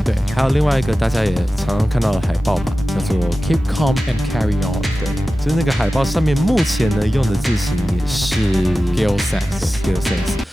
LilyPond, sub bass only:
\new Staff \with { instrumentName = "Sub bass" } { \clef bass \time 4/4 \key c \dorian \tempo 4 = 138 r8 g,,16 g,,16 r8 g,,16 g,,16 r8 g,,16 g,,16 r8 g,,16 g,,16 | r8 g,,16 g,,16 r8 g,,16 g,,16 r8 g,,16 g,,16 r8 g,,16 g,,16 | r8 g,,16 g,,16 r8 g,,16 g,,16 r8 g,,16 g,,16 r8 g,,16 g,,16 | r8 g,,16 g,,16 r8 g,,16 g,,16 r8 g,,16 g,,16 r8 g,,16 g,,16 |
r8 g,,16 g,,16 r8 g,,16 g,,16 r8 g,,16 g,,16 r8 g,,16 g,,16 | r8 g,,16 g,,16 r8 g,,16 g,,16 r8 g,,16 g,,16 r8 g,,16 g,,16 | }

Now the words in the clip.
对还有另外一个大家也常常看到的海报吧，叫做，Keep calm and carry on。对，就是那个海报上面目前呢用的字型也是对 Sense。Gill Sense。